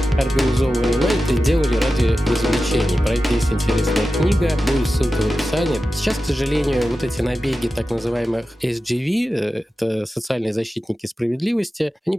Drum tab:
HH |x-xxx-x-x-x-x-x-|x-x-x-x-x-x-x-x-|x-xxx-x-x-x-x-x-|x-x-x-x-x-x-x-x-|
SD |----oo---o-ooo--|---ooo---ooooo-o|----oo---o-ooo--|---ooo---ooooo-o|
BD |-o----o--------o|o-----oo--------|-o----o--------o|o-----oo--------|

HH |x-xxx-x-x-x-x-x-|x-x-x-x-x-x-x-x-|x-xxx-x-x-xx-xx-|
SD |----oo---o-ooo--|---ooo---ooooo-o|----oo-ooo-oo-o-|
BD |-o----o--------o|o-----oo--------|-o--------------|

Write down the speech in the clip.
организованные, но это делали ради развлечений. Про это есть интересная книга, будет ссылка в описании. Сейчас, к сожалению, вот эти набеги так называемых SGV, э, это социальные защитники справедливости, они